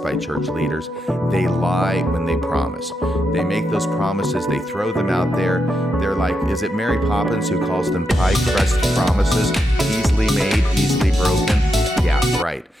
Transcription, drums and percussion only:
8.10 kick, closed hi-hat, crash, tambourine
8.24 tambourine
8.35 open hi-hat, tambourine, high woodblock
8.47 closed hi-hat, tambourine
8.59 kick, clap, tambourine
8.71 tambourine, high woodblock
8.83 open hi-hat, tambourine
8.96 closed hi-hat, tambourine
9.07 kick, closed hi-hat, tambourine
9.20 tambourine
9.32 open hi-hat, tambourine, high woodblock
9.44 closed hi-hat, tambourine
9.55 kick, clap, closed hi-hat, tambourine
9.69 tambourine
9.80 open hi-hat, tambourine
9.93 closed hi-hat, tambourine
10.04 kick, closed hi-hat, tambourine
10.17 tambourine
10.28 open hi-hat, tambourine, high woodblock
10.41 closed hi-hat, tambourine
10.52 kick, clap, tambourine
10.65 tambourine, high woodblock
10.77 open hi-hat, tambourine
10.89 closed hi-hat, tambourine
11.01 kick, closed hi-hat, tambourine
11.13 open hi-hat, tambourine
11.25 open hi-hat, tambourine, high woodblock
11.37 closed hi-hat, tambourine
11.38 tambourine
11.49 kick, clap, closed hi-hat, tambourine
11.62 tambourine
11.73 open hi-hat, tambourine
11.86 closed hi-hat, tambourine
11.97 kick, closed hi-hat, tambourine
12.11 tambourine
12.22 open hi-hat, tambourine, high woodblock
12.34 closed hi-hat, tambourine

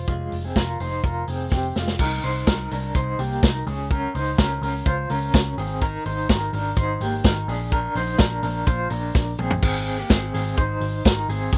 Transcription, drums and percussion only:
0.08 kick, closed hi-hat
0.32 open hi-hat
0.56 kick, snare, closed hi-hat
0.80 open hi-hat
1.04 kick, closed hi-hat
1.27 open hi-hat
1.52 kick, snare
1.76 snare
1.88 snare
1.99 kick, crash
2.23 open hi-hat
2.47 kick, snare, closed hi-hat
2.71 open hi-hat
2.95 kick, closed hi-hat
3.19 open hi-hat
3.43 kick, snare, closed hi-hat
3.67 open hi-hat
3.91 kick, closed hi-hat
4.15 open hi-hat
4.38 kick, snare, closed hi-hat
4.63 open hi-hat
4.85 kick, closed hi-hat
5.10 open hi-hat
5.33 kick, snare, closed hi-hat
5.58 open hi-hat
5.81 kick, closed hi-hat
6.06 open hi-hat
6.29 kick, snare, closed hi-hat
6.53 open hi-hat
6.76 kick, closed hi-hat
7.01 open hi-hat
7.24 kick, snare, closed hi-hat
7.49 open hi-hat
7.72 kick, closed hi-hat
7.95 open hi-hat
8.18 kick, snare, closed hi-hat
8.43 open hi-hat
8.66 kick, closed hi-hat
8.90 open hi-hat
9.15 kick, snare
9.39 mid tom
9.50 floor tom
9.63 kick, crash
9.86 open hi-hat
10.10 kick, snare, closed hi-hat
10.34 open hi-hat
10.57 kick, closed hi-hat
10.81 open hi-hat
11.05 kick, snare, closed hi-hat
11.30 open hi-hat
11.53 kick, closed hi-hat

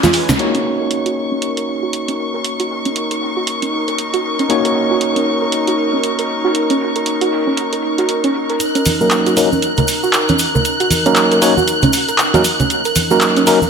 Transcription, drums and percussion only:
0.03 snare, closed hi-hat, high conga, shaker
0.13 snare, closed hi-hat, open hi-hat
0.29 snare, closed hi-hat, low conga, shaker
0.39 closed hi-hat
0.54 snare, closed hi-hat
0.65 snare, closed hi-hat
0.80 snare
0.91 closed hi-hat
1.06 snare, closed hi-hat
1.16 closed hi-hat
1.42 closed hi-hat
1.57 closed hi-hat
1.68 closed hi-hat
1.93 closed hi-hat
2.08 snare, closed hi-hat
2.19 closed hi-hat
2.34 snare
2.44 closed hi-hat
2.60 closed hi-hat
2.70 snare, closed hi-hat
2.85 closed hi-hat
2.96 closed hi-hat
3.11 closed hi-hat
3.21 snare, open hi-hat
3.47 closed hi-hat
3.62 closed hi-hat
3.73 closed hi-hat
3.88 snare, closed hi-hat
3.98 closed hi-hat
4.14 snare, closed hi-hat
4.24 closed hi-hat
4.39 snare, closed hi-hat
4.50 closed hi-hat
4.65 snare, closed hi-hat
4.75 snare, closed hi-hat
4.91 snare
5.01 closed hi-hat
5.16 snare, closed hi-hat
5.27 closed hi-hat
5.52 closed hi-hat
5.67 closed hi-hat
5.77 closed hi-hat
6.03 closed hi-hat
6.19 snare, closed hi-hat
6.29 closed hi-hat
6.45 snare
6.55 closed hi-hat
6.70 closed hi-hat
6.80 snare, closed hi-hat
6.96 closed hi-hat
7.06 closed hi-hat
7.21 closed hi-hat
7.32 snare, open hi-hat
7.57 closed hi-hat
7.73 closed hi-hat
7.82 closed hi-hat
7.98 snare, closed hi-hat
8.09 closed hi-hat
8.23 snare, closed hi-hat
8.34 closed hi-hat
8.50 snare, closed hi-hat
8.60 closed hi-hat, shaker
8.75 closed hi-hat, shaker
8.86 open hi-hat, high conga, shaker
9.01 shaker
9.11 clap, closed hi-hat, shaker
9.26 closed hi-hat, shaker
9.37 open hi-hat, shaker
9.52 high conga, shaker
9.62 closed hi-hat, shaker
9.77 closed hi-hat, low conga, shaker
9.88 open hi-hat, shaker
10.03 shaker
10.13 clap, closed hi-hat, shaker
10.29 closed hi-hat, high conga, shaker
10.39 open hi-hat, shaker
10.55 low conga, shaker
10.65 closed hi-hat, shaker
10.80 closed hi-hat, shaker
10.90 open hi-hat, high conga, shaker
11.06 closed hi-hat, shaker
11.16 clap, closed hi-hat, shaker
11.32 closed hi-hat, shaker
11.42 open hi-hat, shaker
11.57 high conga, shaker
11.68 closed hi-hat, shaker
11.82 closed hi-hat, low conga, shaker
11.93 open hi-hat, shaker
12.08 closed hi-hat, shaker
12.18 clap, closed hi-hat, shaker
12.34 closed hi-hat, high conga, shaker
12.44 open hi-hat, shaker
12.60 closed hi-hat, low conga, shaker
12.70 closed hi-hat, shaker
12.85 closed hi-hat, shaker
12.96 open hi-hat, high conga, shaker
13.10 shaker
13.21 clap, closed hi-hat, shaker
13.37 closed hi-hat, shaker
13.47 open hi-hat, shaker
13.62 high conga, shaker

